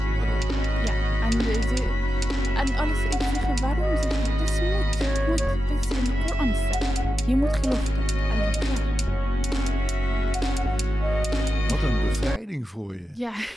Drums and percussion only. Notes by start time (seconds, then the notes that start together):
0.42 closed hi-hat
0.50 snare
0.64 closed hi-hat
0.87 closed hi-hat
1.32 closed hi-hat
1.40 snare
1.54 closed hi-hat
1.62 closed hi-hat
1.77 closed hi-hat
2.22 closed hi-hat
2.30 snare
2.45 closed hi-hat
2.67 closed hi-hat
3.12 closed hi-hat
3.20 snare
3.35 closed hi-hat
3.58 closed hi-hat
4.03 closed hi-hat
4.11 snare
4.25 closed hi-hat
4.48 closed hi-hat
4.93 closed hi-hat
5.01 snare
5.16 closed hi-hat
5.38 closed hi-hat
5.83 closed hi-hat
5.91 snare
6.06 closed hi-hat
6.28 closed hi-hat
6.73 closed hi-hat
6.81 snare
6.96 closed hi-hat
7.18 closed hi-hat
7.64 closed hi-hat
7.72 snare
7.86 closed hi-hat
8.09 closed hi-hat
8.54 closed hi-hat
8.62 snare
8.76 closed hi-hat
8.99 closed hi-hat
9.44 closed hi-hat
9.52 snare
9.66 closed hi-hat
9.89 closed hi-hat
10.34 closed hi-hat
10.42 snare
10.57 closed hi-hat
10.79 closed hi-hat
11.24 closed hi-hat
11.32 snare
11.47 closed hi-hat
11.70 closed hi-hat
12.15 closed hi-hat
12.23 snare